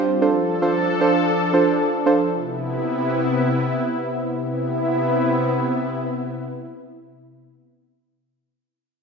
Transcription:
0.00 0.20 G3 medium
0.00 0.18 C4 medium
0.00 0.18 D4 medium
0.00 0.18 F4 medium
0.00 0.20 F4 medium
0.00 0.18 G4 medium
0.00 0.18 C5 loud
0.22 2.30 F3 medium
0.22 0.55 D4 medium
0.22 2.30 D4 medium
0.22 0.55 F4 medium
0.22 0.55 A4 medium
0.22 2.30 A4 loud
0.22 0.55 C5 medium
0.62 0.95 D4 medium
0.62 0.95 F4 medium
0.62 0.95 A4 medium
0.62 0.95 C5 loud
1.01 1.45 D4 medium
1.01 1.45 F4 medium
1.01 1.45 A4 medium
1.01 1.45 C5 loud
1.53 1.98 D4 medium
1.53 1.98 F4 medium
1.53 1.98 A4 medium
1.53 1.98 C5 loud
2.06 2.28 D4 medium
2.06 2.28 F4 medium
2.06 2.28 A4 medium
2.06 2.29 C5 loud
2.33 4.41 C3 medium
2.33 4.41 B3 medium
2.33 4.41 E4 medium
4.43 7.47 C3 medium
4.43 7.47 B3 medium
4.43 7.47 E4 medium

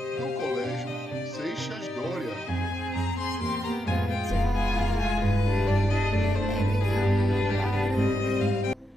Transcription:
0.00 0.10 C3 medium
0.00 0.40 G4 soft
0.00 0.40 C5 soft
0.00 0.19 D#5 medium
0.17 0.57 C3 medium
0.17 0.41 F5 medium
0.40 0.63 G4 soft
0.40 0.64 C5 soft
0.40 0.65 G5 medium
0.63 1.04 B2 soft
0.63 0.87 D4 soft
0.63 0.88 G4 soft
0.63 0.88 F5 medium
0.87 1.11 D4 soft
0.87 1.11 G4 soft
0.87 1.09 D#5 medium
1.09 1.50 C3 medium
1.09 1.33 D5 medium
1.34 1.79 D#4 soft
1.34 1.80 G4 soft
1.34 1.42 C5 medium
1.57 1.95 C3 medium
1.57 1.66 A#4 medium
1.80 2.25 D#4 soft
1.80 2.25 G4 soft
1.80 2.05 D5 medium
2.03 2.41 C3 soft
2.03 2.25 C5 medium
2.25 2.49 D#4 soft
2.25 2.48 G4 soft
2.25 2.50 D#5 medium
2.48 2.87 F2 medium
2.48 2.72 C4 soft
2.48 2.71 G#4 soft
2.48 2.94 G#5 medium
2.72 3.17 C4 soft
2.72 3.17 G#4 soft
2.95 3.34 F2 medium
2.95 3.17 A#5 medium
3.19 3.41 C4 soft
3.19 3.41 G#4 soft
3.19 3.39 C6 medium
3.40 3.79 E2 medium
3.40 3.64 A#3 soft
3.40 3.64 G4 soft
3.40 3.63 C6 medium
3.64 3.87 A#3 soft
3.64 3.87 G4 soft
3.64 3.72 A#5 medium
3.86 4.25 F2 medium
3.86 4.09 G#3 soft
3.86 4.08 F4 soft
3.86 3.95 G#5 medium
4.09 4.55 G#3 soft
4.09 4.54 F4 soft
4.09 4.32 G5 medium
4.32 4.70 F2 medium
4.32 4.41 F5 medium
4.55 4.99 G#3 soft
4.55 4.99 F4 medium
4.55 4.78 G#5 medium
4.77 5.15 F2 medium
4.77 4.99 F5 medium
4.99 5.22 G#3 soft
4.99 5.23 F4 medium
4.99 5.22 G#5 medium
5.22 5.61 G2 medium
5.22 5.68 B4 medium
5.45 5.91 G3 medium
5.45 5.90 D4 medium
5.67 6.07 G2 medium
5.67 5.92 D5 medium
5.90 6.13 G3 medium
5.90 6.13 D4 medium
5.90 6.15 D#5 medium
6.13 6.51 F#2 medium
6.13 6.36 A3 medium
6.13 6.36 D4 medium
6.13 6.36 D5 medium
6.35 6.59 A3 medium
6.35 6.58 D4 medium
6.35 6.59 C5 medium
6.57 6.96 G2 medium
6.57 6.82 B4 medium
6.81 7.26 G3 medium
6.81 7.26 D4 medium
6.81 7.05 G#4 medium
7.03 7.42 G2 medium
7.03 7.26 G4 medium
7.26 7.72 G3 medium
7.26 7.71 D4 medium
7.26 7.52 B4 medium
7.50 7.88 G2 medium
7.50 7.71 G4 medium
7.72 7.94 G3 soft
7.72 7.94 D4 soft
7.72 7.80 B4 medium
7.95 8.33 G#2 medium
7.95 8.17 G3 medium
7.95 8.16 C4 medium
7.95 8.42 D#5 medium
8.17 8.63 G3 medium
8.17 8.62 C4 soft
8.40 8.73 G#2 medium
8.40 8.63 F5 medium
8.64 8.73 G3 soft
8.64 8.73 C4 soft
8.64 8.72 G5 medium

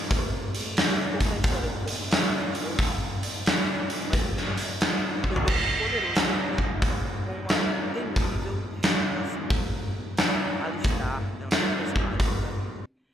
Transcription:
0.11 kick loud
0.11 open hi-hat medium
0.55 open hi-hat medium
0.77 snare loud
0.77 open hi-hat medium
1.20 kick medium
1.20 open hi-hat medium
1.44 kick loud
1.44 open hi-hat medium
1.88 open hi-hat medium
2.11 snare loud
2.11 open hi-hat medium
2.55 open hi-hat medium
2.79 kick loud
2.79 open hi-hat medium
3.23 open hi-hat medium
3.46 snare loud
3.46 open hi-hat medium
3.90 open hi-hat medium
4.13 kick loud
4.13 open hi-hat medium
4.37 snare soft
4.58 open hi-hat medium
4.81 snare loud
4.81 open hi-hat medium
5.24 kick medium
5.36 floor tom medium
5.48 kick medium
5.48 crash loud
6.15 snare loud
6.15 open hi-hat medium
6.58 kick medium
6.82 kick loud
6.82 open hi-hat medium
7.49 snare loud
7.49 open hi-hat medium
8.16 kick medium
8.16 open hi-hat soft
8.83 snare loud
8.83 open hi-hat medium
9.50 kick loud
9.50 open hi-hat soft
10.17 snare loud
10.17 open hi-hat soft
10.84 kick loud
10.84 open hi-hat soft
11.51 snare loud
11.51 open hi-hat soft
11.96 kick medium
12.20 kick loud
12.20 open hi-hat medium

